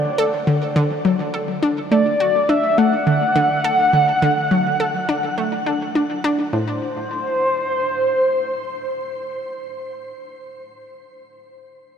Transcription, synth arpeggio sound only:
0.18 A4
0.47 D3
0.76 D3
1.05 F#3
1.34 A4
1.63 D4
1.91 A3
2.20 F#4
2.49 D4
2.78 A3
3.07 D3
3.36 D3
3.64 A4
3.93 D3
4.22 D3
4.51 F#3
4.80 A4
5.09 D4
5.38 A3
5.66 D4
5.95 D4
6.24 D4
6.53 A2

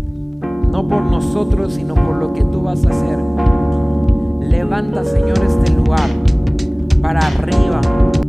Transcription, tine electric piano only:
0.42 D#2 F#3 A#3 C#4 F4
0.90 D#2 F#3 A#3 C#4 F4
1.95 D#2 F#3 A#3 C#4 F4
2.89 D#2 F#3 A#3 C#4 F4
3.37 D#2 F#3 A#3 C#4 F4
4.62 G#4
4.93 A#4
5.06 C#5
5.23 A#4
5.35 F#3 A#3 C#4 F4
7.50 F#3 A#3 C#4 F4
7.83 F#3 A#3 C#4 F4

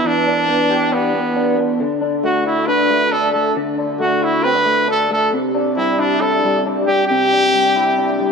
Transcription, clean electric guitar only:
Already playing: B3 D4 G4 B4
0.04 E3
0.27 D4
0.48 B3
0.70 G4
0.92 D4
1.14 B3
1.36 D4
1.58 B3
1.80 D3
2.01 D4
2.24 A3
2.45 F#4
2.68 D4
2.90 A3
3.12 D4
3.35 A3
3.56 D3
3.78 D4
4.00 A3
4.22 F#4
4.44 C4
4.55 D4
4.65 A3
4.88 D4
5.11 A3
5.33 C3
5.55 D4
5.77 G3
5.99 E4
6.22 D4
6.44 G3
6.66 D4
6.88 G3
7.10 C3
7.32 D4
7.54 G3
7.76 E4
7.98 D4
8.20 G3

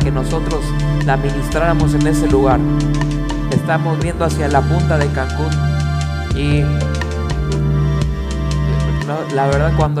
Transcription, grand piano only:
0.00 A3 C4 C#4
0.04 E4
0.09 D4
2.50 A3 C4 D4
2.54 E4
4.00 G3 A#3 D4
4.04 F4
6.52 A#4 D5
6.81 A4 C5
7.02 F4 A4
7.31 D#4 G4
7.50 G3 A#3 D4
7.54 E4

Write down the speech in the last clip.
que nosotros la ministráramos en ese lugar. Estamos viendo hacia la punta de Cancún. Y la verdad cuando